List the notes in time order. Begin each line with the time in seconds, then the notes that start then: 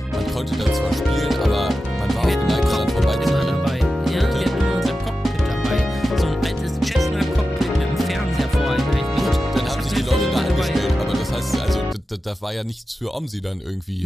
Already playing: C2 G#3 C4 D#4 C5
0.11 C4 D#4 G#4 D#5, snare
0.20 snare
0.27 D#2, snare
0.52 snare
0.59 snare
0.65 C#2 C#3 C#4 D#4 F4 G#4 C5, kick, crash
0.90 A#4, snare, ride
0.98 C#4 D#4 F4 G#4 C5
1.05 A#1 D#4 F4 A#4, kick, ride
1.30 C2, snare, ride
1.37 C#4 D#4 F4 G#4 C5
1.44 C#2 C#3 B3 C#4 F4 G#4 B4, kick, ride
1.70 A#4, snare, ride
1.84 C2 F4 A#4, ride
2.10 snare, ride
2.22 C#2 C#3 C#4 F4 F#4 G#4 A#4, kick, ride
2.49 snare, ride
2.55 C#4 F4 F#4 G#4 C#5
2.62 D#2, kick, ride
2.88 C2 A#4, snare, ride
2.94 F#3 C#4 F4 G#4 A#4
3.02 C#2 F4 A#4 C#5, kick, ride
3.27 snare, ride
3.41 F2, ride
3.67 snare, ride
3.80 D#2 D#3 C#4 D#4 F4 G4 A#4, kick, ride
4.06 snare, ride
4.12 C#4 D#4 F4 F#4 C5
4.18 C#2 G4 A#4, kick, ride
4.22 C#4 G4
4.45 C2, snare, ride
4.52 C#4 D#4 F4 G4 C#5
4.60 A#1 C#4 G4 A#4, kick, ride
4.85 F4 G4 C#5, snare, ride
5.00 G1, ride
5.25 G#4 D#5, snare, ride
5.38 G#1 G#2 G#3 C#4 F4 G#4 C#5, kick, ride
5.64 snare, ride
5.70 G#3 C#4 F4 G#4 D#5
5.78 C2, kick, ride
6.03 A#1, snare, ride
6.09 G#3 C#4 F4 G#4 C#5
6.17 G#1 G#2 C4 F4 F#4 G#4 A#4, kick, ride
6.42 snare, ride
6.56 D2, ride
6.82 snare, ride
6.94 D#2 D#3 F#3 A#3 C#4 D#4 F4 F#4 A#4 C5 F5, kick, ride
7.21 A#4, snare, ride
7.28 C#4 D#4 F4 F#4 A#4
7.35 C#2 C#4 F#4 A#4, kick, ride
7.60 A#1, snare, ride
7.67 F#3 C#4 D#4 G#4 F5
7.75 C#2 C#4 F4 G#4, kick, ride
8.00 F2 C#4 F#4 A#4, snare, ride
8.14 C2, ride
8.39 snare, ride
8.52 C#2 C#3 G#3 B3 C#4 D#4 F4 G#4 B4, kick, ride
8.77 F4 G#4 C#5, snare, ride
8.86 C#4 D#4 F4 G#4 A#4
8.92 B1, kick, ride
9.18 A#1, snare, ride
9.25 C#4 D#4 F4 G#4 A#4
9.32 G#1, kick, ride
9.56 snare, ride
9.71 G#1, ride
9.96 snare, ride
10.11 D#2 D#3 G3 C#4 D#4 F4 G4 C5, kick, ride
10.36 A#4, snare, ride
10.42 C#4 D#4 F4 G4 C5
10.50 C#2 C#4 G4 A#4, kick, ride
10.75 C2, snare, ride
10.81 C#3 D#4 F4 G4 C5
10.89 A#1 C4 C#4 G#4, kick, ride
11.14 A#4, snare, ride
11.29 C2 C5, ride
11.53 F#4 C#5, snare, ride
11.67 G#1 G#2 F#3 G#3 C#4 D#4 F#4 G#4 C#5, kick, snare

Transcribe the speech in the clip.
Man konnte da zwar spielen, aber man war wir auch geneigt daran vorbeizugehen. immer dabei. Ja, Bitte? wir hatten immer unser Cockpit dabei. So ein altes Cessna Cockpit mit einem Fernseher vor, erinnere ich mich. Gut, dann das haben sich die Leute da angestellt, dabei. aber das heißt, also da, da war ja nichts für Omsi dann irgendwie.